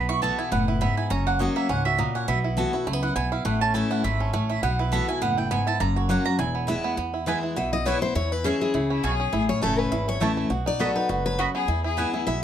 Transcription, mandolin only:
0.09 C#6
0.22 A5
0.39 G#5
0.52 F#5
0.68 B4
0.81 E5
0.97 G#5
1.10 A#5
1.27 F#5
1.40 D#5
1.56 E5
1.69 F#5
1.85 E5
1.99 D#5
2.15 F#5
2.28 E5
3.03 F#5
3.16 G#5
3.32 F5
3.46 F#5
3.61 A5
3.75 G#5
3.91 F#5
4.04 E5
4.20 A4
4.34 C#5
4.49 E5
4.63 F#5
4.79 B4
4.92 E5
5.09 G#5
5.22 F#5
5.38 G5
5.52 G#5
5.67 A5
5.81 A#5
5.97 C#5
6.10 F#5
6.26 A#5
6.39 G#5
7.27 B3 E4 B4 G#5
7.86 B3 E4 B4 G#5
8.44 C#4 G#4 E5 G#5
9.03 C#4 G#4 E5 G#5
9.62 A3 E4 C#5 A5
10.21 A3 E4 C#5 A5
10.80 B3 F#4 D#5 B5
11.39 B3 F#4 D#5 B5
11.97 B3 E4 B4 G#5

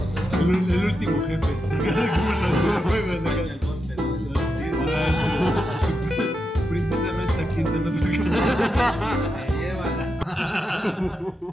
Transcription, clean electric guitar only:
0.17 muted clean electric guitar stroke
0.33 D4 F#4 B4
1.06 E4 A4 B4
1.63 muted clean electric guitar stroke
1.79 E4 A4 B4
2.52 D4 G4 C5
3.25 D4 G4 C5
3.98 E4 G4 B4
4.55 muted clean electric guitar stroke
4.72 E4 G4 B4
5.45 C4 G4 B4
6.18 C4 G4 B4
6.91 E4 A4 B4
7.48 muted clean electric guitar stroke
7.65 E4 A4 B4
8.37 D4 G4 C5
9.12 D4 G4 C5
9.85 E4 G4 B4

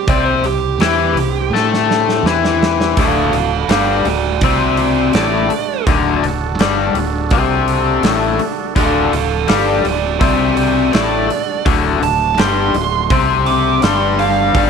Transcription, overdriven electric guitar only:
0.09 C3 C4
0.46 C3
0.81 E3 E4
1.18 C3
1.54 A3 A4
2.26 E3 E4
2.98 D2 D3
3.36 D2
3.70 G2 G3
4.08 D2
4.43 C3 C4
5.15 A2 A3
5.51 muted overdriven electric guitar stroke
5.87 D2 D3
6.24 D2
6.60 G2 G3
6.96 D2
7.32 C3 C4
8.04 A2 A3
8.40 muted overdriven electric guitar stroke
8.76 D2 D3
9.12 D2
9.48 G2 G3
9.85 D2
10.20 C3 C4
10.93 A2 A3
11.30 muted overdriven electric guitar stroke
11.66 D2 D3
12.01 D2
12.38 G2 G3
12.75 D2
13.11 C3 C4
13.82 G2 G3
14.54 G2 G3

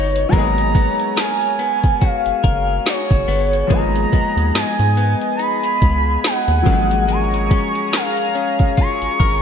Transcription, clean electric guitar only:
Already playing: G#3 D#4 F#4 B4
0.33 G#3
0.75 B3
1.17 A#4
1.59 B3
2.01 F#4
2.44 A#4
2.86 F#4
3.28 B3
3.70 G#3
4.12 B3
4.97 B3
5.39 D#4
5.64 F4
6.66 G#3
7.08 G#3
7.51 C#4
7.93 A#4
8.35 C#4
8.78 F4
9.20 A#4

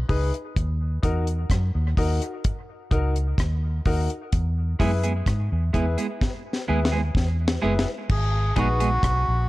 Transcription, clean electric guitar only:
4.79 G#3 B3 E4 G#4
5.03 G#3 B3 E4 G#4
5.73 G#3 B3 E4 G#4
5.98 G#3 B3 E4 G#4
6.68 G#3 B3 E4 G#4
6.92 G#3 B3 E4 G#4
7.62 G#3 B3 E4 G#4
8.56 G#3 B3 D#4 G#4
8.80 G#3 B3 D#4 G#4

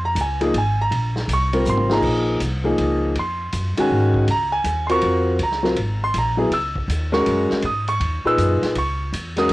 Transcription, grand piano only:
0.05 A#5
0.21 G#5
0.41 F3 A#3 D#4 G#4
0.58 G#5
0.81 A#5
1.33 C#6
1.53 G3 C4 F4 A#4
1.70 C6
1.90 F3 A#3 D#4 G#4 A#5
2.64 F3 A#3 D#4 G#4
3.19 C6
3.77 D#3 G#3 C#4 F#4 G#5
4.31 A#5
4.52 G#5
4.87 C4 F4 F#4 A#4 C6
4.91 C#6
5.43 A#5
5.63 F#3 C4 F4 A#4
6.04 C6
6.18 A#5
6.37 F#3 B3 E4 G#4
6.53 E6
7.12 G#3 C#4 F#4 A#4 C#6
7.65 D#6
7.89 C#6
8.25 A#2 D#4 G#4 B4 E6
8.78 C#6
9.38 G#3 C#4 F#4 A#4 D#6

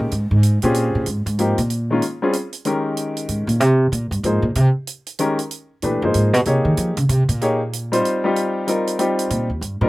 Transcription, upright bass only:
0.00 A#2
0.12 G#2
0.31 G#2
0.63 A#2
0.95 A#2
1.07 G#2
1.26 G#2
1.58 A#2
3.29 G#2
3.47 A#2
3.60 C3
3.92 A#2
4.11 G2
4.23 G#2
4.42 A#2
4.56 C3
5.83 A#2
6.02 G2
6.15 G#2
6.33 B2
6.46 C3
6.65 D#3
6.78 F3
6.97 C#3
7.09 C3
7.29 A#2
9.31 A#2
9.50 D#2
9.61 G2
9.81 A#2

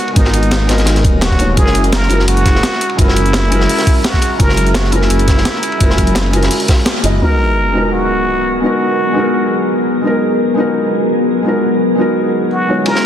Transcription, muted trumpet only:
Already playing: F#4
0.16 D#4
1.22 F#4
1.57 G#4
1.92 A#4
2.28 F#4
2.99 E4
4.04 F#4
4.40 A#4
4.75 F#4
4.93 E4
7.22 A#4
7.92 F#4
8.63 F#4
12.52 F#4
12.87 A#4

